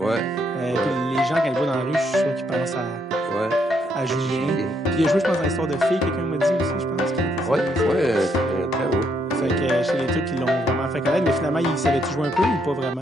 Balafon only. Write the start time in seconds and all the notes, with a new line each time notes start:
0.78 C5
1.18 F5
1.36 E5
1.56 C5
1.95 E5
2.14 D5
2.54 C5
3.13 C5
3.52 D5
3.70 E5
5.07 D5
5.25 C5
5.81 E5
6.41 D5
7.00 C5
7.59 C5
7.79 A4
8.16 C5
8.37 C5
9.70 D5
9.88 C5
10.48 E5
11.06 D5
11.26 E5
11.86 F5
12.36 A#5
12.43 A5